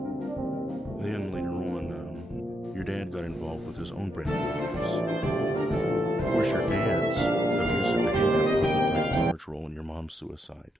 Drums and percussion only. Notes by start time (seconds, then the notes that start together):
0.20 snare
0.36 concert bass drum
0.68 snare
0.85 concert bass drum
1.17 snare
1.33 concert bass drum
1.66 snare
1.82 concert bass drum
2.14 snare
2.30 concert bass drum
2.63 snare
2.80 concert bass drum
3.12 snare
3.28 concert bass drum, snare
3.76 concert bass drum, snare
4.25 concert bass drum, snare, crash
4.74 concert bass drum, snare
5.23 concert bass drum, snare
5.55 snare
5.70 concert bass drum, snare
6.19 concert bass drum, snare, crash
6.67 concert bass drum, snare
7.16 concert bass drum, snare
7.49 snare
7.65 concert bass drum, snare
8.14 concert bass drum, snare, crash
8.62 concert bass drum, snare
9.11 concert bass drum, snare